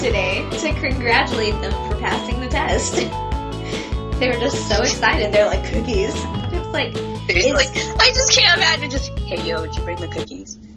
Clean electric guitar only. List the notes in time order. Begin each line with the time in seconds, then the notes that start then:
Already playing: F#4
0.11 B4
0.31 G4
0.51 E4
0.71 F#4
1.11 E4
1.31 E4
1.51 A4
1.71 A4
1.92 F#4
2.11 E4
2.31 F#4
2.71 E4
2.92 E4
3.12 A4
3.32 A4
3.52 F#4
3.72 E4
3.92 F#4
4.32 E4
4.52 E4
4.73 A4
4.93 B4
5.13 G4
5.33 F#4
5.53 G#4
5.93 E4
6.14 E4
6.34 G#4
6.54 A4
6.74 G#4
6.95 A4
7.15 B4
7.34 C#5
7.55 G#4
7.75 A4
8.15 A4
8.36 G#4
8.56 A4
8.77 B4
8.97 C#5
9.17 G#4
9.37 A4
9.77 A4
9.97 G#4
10.18 A4